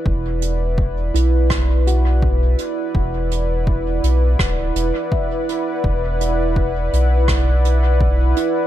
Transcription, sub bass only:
0.05 E1
1.14 B1
2.95 E1
4.03 B1
4.39 D1
4.75 E1
5.84 E1
6.93 B1

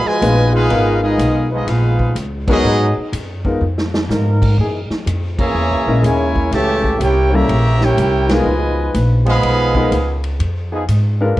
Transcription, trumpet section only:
0.07 F4 B4 D#5 G#5
0.55 D#4 G#4 B4 F5
1.03 B3 F4 G#4 D#5
1.54 B3 F4 G#4 D#5
1.70 D#4 G#4 B4 F5
2.50 B3 F#4 G#4 D#5
5.40 G#4 C#5 E5 A#5
6.06 E4 A#4 C#5 G#5
6.54 G4 C#5 E5 A5
7.03 E4 A#4 C#5 G5
7.35 G4 C#5 E5 A#5
7.85 E4 A#4 C#5 G5
8.33 F4 B4 D#5 G#5
9.28 G#4 D#5 F5 B5

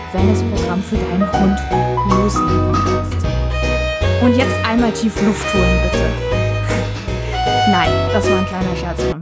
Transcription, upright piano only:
Already playing: F#5 B5
0.17 E3 G#3 A#3
1.20 D#5
1.34 F#5
1.73 G#5
1.97 B5
2.11 C#6
2.33 D#3 F#3 B3 D#6
2.69 D6
2.74 D#6

